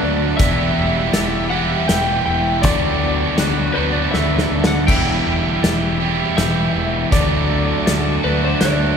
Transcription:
0.00 0.32 D2 loud
0.00 0.38 D3 medium
0.00 0.39 D3 medium
0.00 0.38 F#3 medium
0.00 0.38 A3 medium
0.00 0.40 A3 medium
0.00 0.38 D4 medium
0.00 0.39 D4 medium
0.00 0.37 F#4 loud
0.00 0.37 F#4 medium
0.00 0.39 F#4 medium
0.00 0.36 D5 loud
0.00 0.38 D5 medium
0.00 0.37 A5 medium
0.00 0.39 F#6 medium
0.37 0.69 E1 loud
0.37 2.26 E2 medium
0.37 1.49 E3 loud
0.37 1.53 B3 loud
0.37 1.50 E4 loud
0.37 2.62 G4 medium
0.37 1.46 E5 loud
0.37 2.61 E5 medium
0.37 7.08 B5 medium
0.37 1.14 E6 loud
0.37 kick loud
0.37 closed hi-hat medium
0.41 1.50 G4 loud
0.77 1.07 E1 loud
0.77 1.51 G3 medium
1.13 1.74 E1 loud
1.13 2.64 G4 medium
1.13 1.88 A6 medium
1.13 snare medium
1.13 closed hi-hat medium
1.50 2.63 E3 medium
1.50 2.64 G3 medium
1.50 2.65 B3 medium
1.50 2.62 E4 medium
1.50 2.61 G4 loud
1.50 1.85 F#5 loud
1.88 2.19 E1 loud
1.88 2.64 E3 medium
1.88 2.24 G5 loud
1.88 2.63 G6 medium
1.88 snare medium
1.88 closed hi-hat medium
2.26 2.64 E1 medium
2.26 3.01 B3 medium
2.26 2.64 G5 loud
2.62 3.23 D2 loud
2.62 3.73 D3 medium
2.62 4.13 D3 medium
2.62 3.74 F#3 medium
2.62 3.76 B3 medium
2.62 3.74 D4 loud
2.62 4.86 F#4 medium
2.62 3.71 D5 loud
2.62 4.86 D5 medium
2.62 3.38 D6 loud
2.62 kick loud
2.62 closed hi-hat medium
2.66 3.74 F#4 loud
3.01 4.88 B3 medium
3.38 3.68 D2 medium
3.38 4.88 F#4 medium
3.38 4.13 F#6 medium
3.38 snare loud
3.38 closed hi-hat medium
3.74 4.06 D2 medium
3.74 4.86 F#3 medium
3.74 4.86 B3 medium
3.74 4.86 D4 medium
3.74 4.85 F#4 loud
3.74 3.92 B4 loud
3.74 4.11 C5 medium
3.78 4.87 D3 medium
3.92 4.13 D5 medium
4.11 4.43 D2 medium
4.11 4.88 D3 medium
4.11 4.67 E5 loud
4.11 4.87 E6 medium
4.11 snare medium
4.39 snare medium
4.51 4.90 D2 medium
4.51 4.88 D4 medium
4.64 4.85 F#5 medium
4.64 snare loud
4.87 5.18 E1 loud
4.87 6.75 E2 medium
4.87 5.97 E3 medium
4.87 5.98 B3 medium
4.87 5.98 E4 loud
4.87 7.09 G4 medium
4.87 5.99 G4 loud
4.87 7.09 E5 medium
4.87 6.37 G5 loud
4.87 5.63 E6 loud
4.87 kick loud
4.87 crash loud
4.87 splash medium
5.26 5.56 E1 medium
5.26 5.99 G3 medium
5.63 6.22 E1 medium
5.63 7.12 G4 medium
5.63 6.37 A6 medium
5.63 snare medium
5.63 closed hi-hat medium
6.00 7.11 E3 medium
6.00 7.12 G3 medium
6.00 7.10 B3 medium
6.00 7.10 E4 medium
6.00 7.10 G4 medium
6.37 6.67 E1 loud
6.37 7.11 E3 medium
6.37 7.12 E5 loud
6.37 7.12 G6 medium
6.37 snare medium
6.37 closed hi-hat medium
6.75 7.04 E1 medium
6.75 7.12 B3 medium
7.11 7.71 D2 medium
7.11 8.21 D3 medium
7.11 8.60 D3 medium
7.11 8.21 F#3 loud
7.11 8.22 A3 loud
7.11 8.22 D4 loud
7.11 8.96 F#4 medium
7.11 8.22 F#4 loud
7.11 8.96 D5 medium
7.11 7.82 D5 medium
7.11 8.96 A5 medium
7.11 7.87 D6 loud
7.11 kick loud
7.11 closed hi-hat medium
7.49 8.23 A3 medium
7.86 8.17 D2 medium
7.86 8.96 F#4 medium
7.86 8.61 A6 medium
7.86 snare medium
7.86 closed hi-hat medium
8.23 8.54 D2 medium
8.23 8.96 D3 medium
8.23 8.96 F#3 medium
8.23 8.96 A3 medium
8.23 8.96 D4 medium
8.23 8.96 F#4 medium
8.23 8.41 B4 medium
8.44 8.62 C5 medium
8.60 8.91 D2 loud
8.60 8.96 D3 medium
8.60 8.96 D5 medium
8.60 8.96 F#6 medium
8.60 snare medium
8.60 closed hi-hat medium

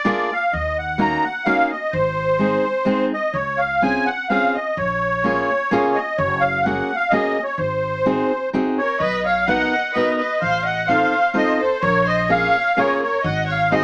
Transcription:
0.00 0.34 D5 loud
0.05 0.30 A#3 medium
0.05 0.29 D4 medium
0.05 0.30 F4 medium
0.05 0.30 G#4 medium
0.33 0.54 F5 medium
0.53 1.14 D#2 loud
0.53 0.78 D#5 medium
0.78 1.01 F#5 medium
0.98 1.23 A#3 medium
0.98 1.23 C#4 medium
0.98 1.24 D#4 medium
0.98 1.24 F#4 medium
0.98 1.25 A#5 medium
1.24 1.47 F#5 medium
1.45 1.70 A#3 medium
1.45 1.70 C#4 medium
1.45 1.71 D#4 medium
1.45 1.71 F#4 medium
1.45 1.71 F5 loud
1.71 1.94 D#5 medium
1.92 2.55 G#1 loud
1.92 3.08 C5 medium
2.39 2.64 G#3 medium
2.39 2.64 C4 soft
2.39 2.65 D#4 medium
2.39 2.65 G#4 medium
2.85 3.11 G#3 medium
2.85 3.12 C4 medium
2.85 3.12 D#4 medium
2.85 3.12 G#4 medium
3.13 3.36 D#5 medium
3.34 3.96 C#2 loud
3.34 3.60 C#5 medium
3.58 3.83 F5 medium
3.82 4.08 C4 medium
3.82 4.08 C#4 medium
3.82 4.08 F4 medium
3.82 4.08 G#4 medium
3.82 4.09 G#5 medium
4.06 4.28 F#5 medium
4.29 4.55 C4 medium
4.29 4.55 C#4 medium
4.29 4.55 F4 medium
4.29 4.56 G#4 medium
4.29 4.56 F5 medium
4.54 4.78 D#5 medium
4.77 5.38 A#1 medium
4.77 5.99 C#5 medium
5.24 5.49 A#3 medium
5.24 5.49 C#4 medium
5.24 5.49 F4 medium
5.24 5.50 G#4 medium
5.71 5.96 A#3 medium
5.71 5.96 C#4 medium
5.71 5.97 F4 medium
5.71 5.97 G#4 loud
5.95 6.18 D#5 medium
6.18 6.79 F#1 loud
6.18 6.43 C#5 medium
6.40 6.65 F5 medium
6.63 6.90 A#3 medium
6.63 6.90 C#4 medium
6.63 6.96 F#5 medium
6.67 6.91 F#4 medium
6.67 6.91 G#4 medium
6.96 7.12 F5 medium
7.10 7.37 A#3 medium
7.10 7.37 C#4 medium
7.10 7.37 F#4 medium
7.10 7.37 G#4 medium
7.10 7.43 D#5 medium
7.44 7.60 C#5 medium
7.58 8.20 G#1 medium
7.58 8.49 C5 medium
8.06 8.31 C4 medium
8.06 8.31 D#4 medium
8.06 8.31 F#4 medium
8.06 8.31 G#4 medium
8.53 8.79 C4 medium
8.53 8.79 D#4 medium
8.53 8.79 F#4 medium
8.53 8.79 G#4 medium
8.78 9.00 A#4 medium
8.78 9.02 C#5 medium
8.98 9.62 B1 medium
8.98 9.24 B4 medium
8.98 9.25 D#5 medium
9.25 9.47 C#5 medium
9.25 9.49 F5 medium
9.46 9.73 B3 medium
9.46 9.73 D#4 medium
9.46 9.73 F#4 medium
9.46 9.73 A#4 medium
9.46 9.92 D#5 medium
9.46 9.96 F#5 medium
9.93 10.20 B3 medium
9.93 10.20 D#4 soft
9.93 10.20 F#4 medium
9.93 10.20 A#4 medium
9.93 10.17 B4 medium
9.93 10.16 D#5 medium
10.17 10.40 B4 medium
10.17 10.41 D#5 medium
10.41 11.03 A1 loud
10.41 10.64 C5 medium
10.41 10.67 F5 medium
10.65 10.87 D#5 medium
10.65 10.89 F#5 medium
10.88 11.13 C4 medium
10.88 11.13 D#4 medium
10.88 11.14 F4 soft
10.88 11.14 A4 medium
10.88 11.32 C5 medium
10.88 11.36 F5 medium
11.34 11.59 C4 medium
11.34 11.59 D#4 medium
11.34 11.59 F4 medium
11.34 11.60 A4 medium
11.34 11.58 C5 medium
11.34 11.61 D#5 medium
11.60 11.81 A4 medium
11.60 11.83 C5 medium
11.82 12.44 A#1 loud
11.82 12.05 A#4 medium
11.82 12.08 C#5 loud
12.05 12.27 C5 medium
12.05 12.31 D#5 medium
12.27 12.54 A#3 medium
12.27 12.54 C#4 medium
12.27 12.55 F4 medium
12.27 12.55 G#4 medium
12.27 12.73 C#5 medium
12.27 12.79 F5 medium
12.77 13.02 A#3 medium
12.77 13.02 C#4 medium
12.77 13.02 F4 medium
12.77 13.02 G#4 medium
12.77 13.00 A#4 medium
12.77 13.01 C#5 medium
13.00 13.22 A#4 medium
13.00 13.26 C#5 medium
13.23 13.84 G#1 loud
13.23 13.47 D#5 medium
13.23 13.51 F#5 medium
13.48 13.70 C#5 medium
13.48 13.74 F5 medium
13.72 13.84 C4 medium
13.72 13.84 D#4 medium
13.72 13.84 F#4 medium
13.72 13.84 G#4 medium
13.72 13.84 C5 medium
13.72 13.84 D#5 loud

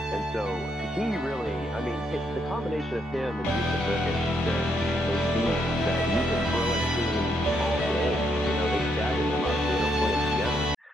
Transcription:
0.00 1.42 D2 medium
0.00 0.10 D3 medium
0.00 3.42 D3 medium
0.00 0.44 A3 medium
0.00 1.11 D4 medium
0.00 3.42 D4 medium
0.00 3.42 A4 medium
0.00 0.12 D5 medium
0.00 3.42 F#5 medium
0.00 0.47 A5 loud
0.11 1.44 D3 medium
0.11 0.46 E5 medium
0.45 1.78 A3 medium
0.45 0.79 D5 medium
0.45 1.15 F#5 medium
0.79 2.46 F#4 medium
0.79 1.46 E5 medium
1.12 2.79 B3 medium
1.12 1.49 E5 medium
1.45 3.42 D2 medium
1.45 2.11 D3 medium
1.45 2.13 B4 medium
1.45 2.80 D5 medium
1.79 2.45 A3 medium
2.12 3.46 D3 medium
2.46 3.46 A3 medium
2.80 3.46 F#4 medium
3.14 3.47 B3 medium
3.45 3.76 E1 loud
3.45 5.13 E2 medium
3.45 4.49 E3 loud
3.45 7.41 E3 medium
3.45 4.47 G3 loud
3.45 4.47 B3 medium
3.45 10.75 D4 medium
3.45 4.45 E4 loud
3.45 7.42 G4 medium
3.45 4.13 D5 loud
3.45 7.42 E5 medium
3.45 3.82 G5 loud
3.80 4.09 E1 medium
3.80 4.45 G3 medium
3.80 4.15 F#5 medium
4.13 4.42 E1 medium
4.13 5.80 E3 medium
4.13 4.48 E5 medium
4.46 4.75 E1 loud
4.46 5.45 E3 medium
4.46 5.12 G3 medium
4.46 5.45 G3 medium
4.46 5.48 B3 medium
4.46 5.44 E4 medium
4.46 5.12 D5 loud
4.80 5.38 E1 medium
4.80 6.79 D4 medium
5.12 5.79 G3 medium
5.12 5.47 A4 medium
5.12 5.47 D5 loud
5.46 5.75 E1 loud
5.46 7.13 E2 medium
5.46 6.44 E3 loud
5.46 6.45 G3 loud
5.46 6.47 B3 loud
5.46 6.45 E4 loud
5.46 6.13 B4 loud
5.46 6.47 E5 loud
5.79 6.09 E1 medium
5.79 6.45 G3 medium
6.13 6.42 E1 loud
6.13 7.45 E3 medium
6.13 6.80 D5 medium
6.46 6.76 E1 loud
6.46 7.45 E3 medium
6.46 7.11 G3 medium
6.46 7.45 G3 medium
6.46 7.47 B3 medium
6.46 7.44 E4 medium
6.46 7.21 B5 loud
6.79 7.09 E1 loud
6.79 8.79 D4 medium
6.79 7.46 B4 medium
7.12 7.42 E1 medium
7.12 7.46 G3 medium
7.44 7.75 D2 loud
7.44 10.75 D3 medium
7.44 8.11 D3 medium
7.44 8.47 D3 medium
7.44 8.46 F#3 loud
7.44 8.45 B3 medium
7.44 8.43 F#4 loud
7.44 10.75 A4 medium
7.44 7.81 D5 loud
7.44 8.12 D5 loud
7.44 10.75 F#5 medium
7.79 8.08 D2 loud
7.79 8.45 A3 medium
7.79 8.14 E5 medium
8.12 8.42 D2 loud
8.12 9.44 D3 medium
8.12 8.48 D5 medium
8.44 8.75 D2 loud
8.44 9.43 D3 medium
8.44 9.43 F#3 medium
8.44 9.11 A3 medium
8.44 9.46 B3 medium
8.44 9.42 F#4 medium
8.44 9.12 F#5 loud
8.80 9.37 D2 medium
8.80 10.48 B3 medium
9.11 9.78 A3 medium
9.11 9.45 A4 medium
9.44 9.75 D2 loud
9.44 10.42 D3 medium
9.44 10.11 D3 medium
9.44 10.43 F#3 loud
9.44 10.44 B3 loud
9.44 10.42 F#4 loud
9.44 10.11 B4 loud
9.44 10.47 A5 loud
9.79 10.08 D2 medium
9.79 10.44 A3 medium
10.12 10.41 D2 medium
10.12 10.75 D3 medium
10.12 10.75 D5 medium
10.44 10.73 D2 loud
10.44 10.75 D3 medium
10.44 10.75 F#3 medium
10.44 10.75 A3 medium
10.44 10.75 B3 medium
10.44 10.75 F#4 medium
10.44 10.75 B5 loud

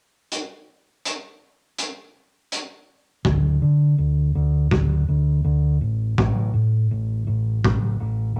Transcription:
0.32 closed hi-hat medium
1.05 closed hi-hat medium
1.78 closed hi-hat soft
2.52 closed hi-hat soft
3.25 3.57 D2 medium
3.25 kick medium
3.62 3.94 D3 medium
3.98 4.30 D2 medium
4.35 4.67 D2 medium
4.71 5.04 D2 medium
4.71 kick medium
5.08 5.41 D2 medium
5.44 5.77 D2 medium
5.81 6.13 A1 medium
6.18 6.50 A1 medium
6.18 kick loud
6.54 6.86 A2 medium
6.91 7.23 A1 medium
7.27 7.60 A1 medium
7.64 7.97 A1 medium
7.64 kick loud
8.00 8.33 A1 medium
8.36 8.40 A1 medium

